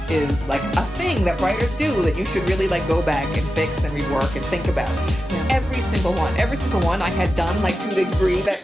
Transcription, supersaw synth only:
0.08 A#4 F#5
0.51 C#5 E5
0.84 F#4 D#5
1.17 B4 D#5
1.49 B4 D#5
1.82 B4 D#5
2.25 A#4 C#5
2.58 B4 D#5
2.91 B4 D#5
3.23 B4 D#5
3.56 B4 D#5
3.99 A#4 C#5
4.32 B4 D#5
4.65 A#4 C#5
4.97 G4 D#5
5.30 A#4 C#5
5.73 G4 A#4
6.06 A#4 C#5
6.38 G4 D#5
6.71 G4 D#5
7.04 G4 D#5
7.47 G4 D#5
7.79 D#5 G5
8.12 B4 D#5

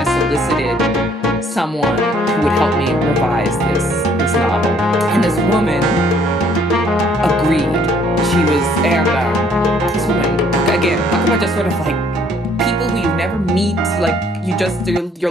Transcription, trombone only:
0.06 F4
0.37 C4
0.51 D#4
0.66 F4
0.80 C#4
0.95 C#4
1.24 C#4
1.83 C#4

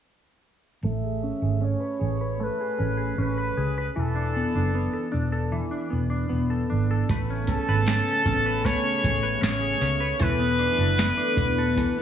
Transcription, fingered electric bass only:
0.83 A1
1.42 G#1
2.01 A1
2.79 A1
3.18 A1
3.57 C#2
3.97 E1
4.55 F#1
5.14 E1
5.92 E1
6.32 E1
6.71 G#1
7.09 A1
7.68 G#1
8.25 A1
9.04 A1
9.42 A1
9.81 C#2
10.20 E1
10.78 F#1
11.37 E1

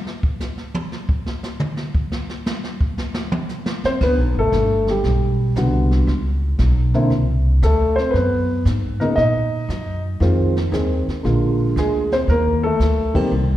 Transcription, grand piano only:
3.85 C4 C5
4.03 B3 B4
4.39 A3 A4
4.90 G3 G4
5.56 D3 G3 B3 F#4
6.94 D3 A#3 C4 E4
7.63 A3 A4
7.96 C4 C5
8.11 B4
8.15 B3
9.00 C#3 A#3 B3 D#4 A#4
9.16 D#4 D#5
10.20 D#3 G#3 C4 F4
10.72 D#3 G#3 C4 G#4
11.23 D3 G#3 A#3 F4
11.78 G#3 G#4
12.13 C4 C5
12.29 A#3 A#4
12.63 A3 A4
13.14 D#3 A#3 C4 G4
13.18 G3

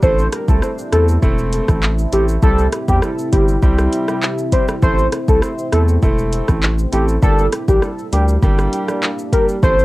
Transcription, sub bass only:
0.03 A1
0.48 C2
0.93 E2
1.23 E1
1.69 A1
2.13 A1
2.43 C2
2.88 E2
3.33 G1
3.63 C2
4.83 A1
5.28 C2
5.73 E2
6.03 E1
6.49 A1
6.93 A1
7.23 G1
7.68 A#1
8.13 D2
8.43 G1
9.63 A1

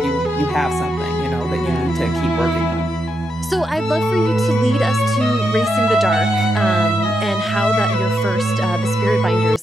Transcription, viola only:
0.00 B4
0.25 G#4
0.49 F#4
0.97 G#4
1.43 F#4
1.90 E4
3.76 A4
4.26 B4
4.73 C#5
5.21 D#5
5.67 E5
6.12 F#5
6.58 E5
7.03 D#5
7.47 E5
7.94 B4
8.39 C#5
8.83 B4
9.27 A4

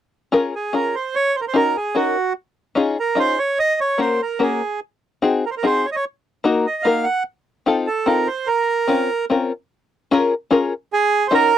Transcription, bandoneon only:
0.55 G#4
0.75 A#4
0.95 C5
1.15 C#5
1.36 C5
1.41 A#4
1.48 C5
1.56 A#4
1.77 G#4
1.96 F#4
3.00 A#4
3.19 C5
3.39 C#5
3.59 D#5
3.81 C#5
4.01 C5
4.22 A#4
4.42 G#4
5.46 A#4
5.51 C5
5.57 A#4
5.66 C5
5.86 C#5
5.92 D#5
5.96 C#5
6.67 D#5
6.83 F5
7.04 F#5
7.87 A4
8.06 A#4
8.27 C5
8.47 A#4
10.93 G#4
11.27 C5
11.34 A#4

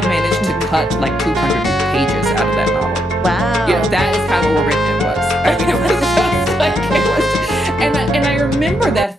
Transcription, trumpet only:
0.05 C5
0.91 F4
1.21 G#4
1.36 F4
1.65 F#4
1.95 G#4
2.25 A#4
2.40 C5
3.98 G#4
4.28 A#4
4.71 C5
5.00 F#5
5.16 F5
5.59 F4
5.88 G#4
6.03 F4
6.46 F#4
6.61 G#4
6.76 A#4
6.91 C5
7.19 C5
7.48 G#4
7.64 A4

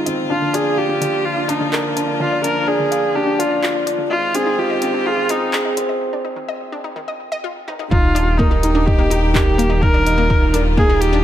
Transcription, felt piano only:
Already playing: C4 D#4 F4 G#4
0.06 C4
0.30 D4
0.54 D5
0.77 F4
1.49 D4
1.72 A#4
1.96 D4
2.20 D5
2.44 D4
2.68 D5
2.91 F5
3.15 D4
3.39 D5
3.63 F4
4.35 C4
4.58 F4
4.82 C4
5.06 G#4
5.30 C4
5.53 G#4
5.77 C5
7.92 D#4
8.39 A#4
8.63 D#4
8.87 D#5
9.11 D#4
9.35 A#4
9.83 D#4
10.06 D#5
10.30 D#4
10.54 A#4
10.77 D#4

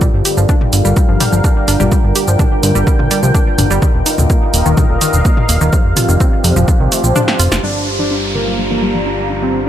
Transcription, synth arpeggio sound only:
0.01 G3
0.25 G4
0.37 F3
0.49 D4
0.73 D3
0.85 G3
0.97 G3
1.09 F3
1.20 G3
1.32 F3
1.44 D4
1.68 D4
1.80 G3
1.92 G3
2.15 G4
2.28 F3
2.39 D4
2.63 D3
2.75 G3
2.87 G3
2.99 F3
3.11 G3
3.23 F3
3.35 D4
3.58 D4
3.71 G3
3.82 D#3
4.06 D#4
4.18 D3
4.30 A#3
4.54 A#2
4.66 D#3
4.77 D#3
4.90 D3
5.01 D#3
5.13 D3
5.25 A#3
5.49 A#3
5.61 D#3
5.73 F3
5.96 F4
6.09 D#3
6.20 C4
6.44 C3
6.56 F3
6.68 F3
6.80 D#3
6.92 A3
7.04 F3
7.16 D4
7.39 F4
7.52 F4
7.63 G3
7.87 G4
7.99 F3
8.11 D4
8.35 D3
8.47 G3
8.59 G3
8.71 F3
8.82 G3
8.95 F3
9.06 D4
9.30 D4
9.42 G3
9.54 G3

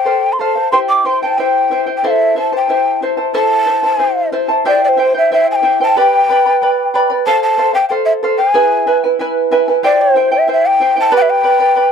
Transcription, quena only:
Already playing: G5
0.33 C6
0.40 A5
0.72 C6
0.89 D6
1.06 C6
1.23 A5
1.38 G5
1.97 G5
2.07 E5 F5
2.39 A5
2.57 G5
3.35 A5
4.68 D5
4.84 D5
4.89 C5
5.18 E5
5.33 E5
5.51 G#5
5.56 G5
5.83 A5
6.00 G5
7.27 A5
7.43 A5
7.74 G5
7.89 G5
8.05 E5
8.38 G5
8.49 G#5
9.85 D5
10.01 C5
10.34 E5
10.53 E5
10.68 G5
11.01 A5
11.17 G5
11.22 E5
11.31 G5

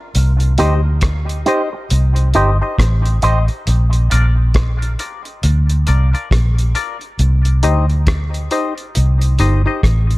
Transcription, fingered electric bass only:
0.15 C2
0.59 D2
1.91 C2
2.36 G1
2.79 A1
3.23 A1
3.67 A#1
4.12 A#1
5.44 D2
5.89 C2
6.32 A#1
7.19 C2
7.64 D2
8.97 C2
9.40 G1
9.84 A1

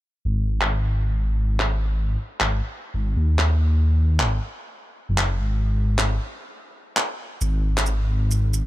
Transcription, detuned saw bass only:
0.25 G#1
2.41 G#1
2.94 G#1
3.17 D#2
4.20 G#1
5.09 F#1
5.40 G#1
5.98 G#1
7.41 G#1

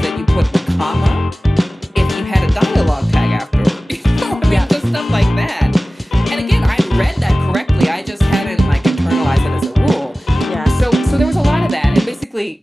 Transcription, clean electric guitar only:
0.01 A3 D#4 G4 D5
0.16 muted clean electric guitar stroke
0.27 A3 D#4 G4 C5
0.41 muted clean electric guitar stroke
0.53 muted clean electric guitar stroke
0.67 muted clean electric guitar stroke
0.79 A3 D#4 G4 C5
0.94 A3 D#4 G4 C5
1.05 A3 D#4 G4 C5
1.31 muted clean electric guitar stroke
1.44 A3 D#4 G4 D5
1.57 muted clean electric guitar stroke
1.71 muted clean electric guitar stroke
1.96 A3 D#4 G4 C5
2.09 A3 D#4 G4 D5
2.22 muted clean electric guitar stroke
2.34 A3 D#4 G4 C5
2.48 muted clean electric guitar stroke
2.60 A3 D#4 G4 D5
2.87 muted clean electric guitar stroke
3.00 muted clean electric guitar stroke
3.12 A#3 D4 G#4 C5
3.39 muted clean electric guitar stroke
3.53 A#3 D4 G#4 D5
3.64 muted clean electric guitar stroke
3.78 muted clean electric guitar stroke
4.05 A#3 D4 G#4 D5
4.16 A#3 D4 G#4 D5
4.29 muted clean electric guitar stroke
4.42 A#3 D4 G#4 C5
4.56 muted clean electric guitar stroke
4.68 muted clean electric guitar stroke
4.83 muted clean electric guitar stroke
4.95 A#3 D4 G#4 C5
5.09 A#3 D4 G#4 C5
5.21 A#3 D4 G#4 C5
5.47 muted clean electric guitar stroke
5.60 A#3 D4 G#4 D5
5.72 muted clean electric guitar stroke
5.86 muted clean electric guitar stroke
6.11 A#3 D4 G#4 C5
6.24 A#3 D4 G#4 D5
6.38 muted clean electric guitar stroke
6.50 A#3 D4 G#4 C5
6.64 muted clean electric guitar stroke
6.76 muted clean electric guitar stroke
6.90 A#3 D4 G#4 C5
7.02 muted clean electric guitar stroke
7.16 muted clean electric guitar stroke
7.28 A3 D#4 G4 C5
7.54 muted clean electric guitar stroke
7.68 A3 D#4 G4 D5
7.81 muted clean electric guitar stroke
7.94 muted clean electric guitar stroke
8.20 A3 D#4 G4 D5
8.32 A3 D#4 G4 D5
8.45 muted clean electric guitar stroke
8.59 A3 D#4 G4 C5
8.72 muted clean electric guitar stroke
8.85 muted clean electric guitar stroke
8.98 muted clean electric guitar stroke
9.09 A3 D#4 G4 C5
9.24 A3 D#4 G4 C5
9.36 A3 D#4 G4 C5
9.62 muted clean electric guitar stroke
9.75 A3 D#4 G4 D5
10.02 muted clean electric guitar stroke
10.27 A3 D#4 G4 C5
10.40 A3 D#4 G4 D5
10.54 muted clean electric guitar stroke
10.65 A3 D#4 G4 C5
10.80 muted clean electric guitar stroke
10.92 A3 D#4 G4 D5
11.18 muted clean electric guitar stroke
11.32 muted clean electric guitar stroke
11.44 G#3 D4 F4 C5
11.70 muted clean electric guitar stroke
11.83 G#3 D4 F4 D5
11.96 muted clean electric guitar stroke
12.10 muted clean electric guitar stroke

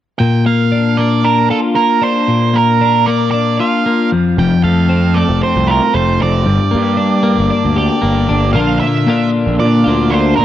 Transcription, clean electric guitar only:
0.20 A#2
0.46 A#3
0.72 D4
0.98 A#3
1.24 D4
1.51 F4
1.76 A#3
2.02 D4
2.28 A#2
2.54 A#3
2.81 D4
3.07 A#3
3.34 D4
3.60 F4
3.86 A#3
4.12 F2
4.39 F2
4.64 A3
4.89 C4
5.17 A3
5.41 C4
5.68 F4
5.94 A3
6.20 C4
6.46 G2
6.71 A#3
6.97 D4
7.23 A#3
7.50 D4
7.76 G4
8.02 A#3
8.29 D4
8.54 A#2 D3 A#3 D4 F4
8.80 D4 F4
8.84 A#3
9.07 A#2 D3 A#3 D4 F4
9.84 A#3 D4 F4
10.10 D3 A#3 D4 F4
10.38 A#3 D4 F4

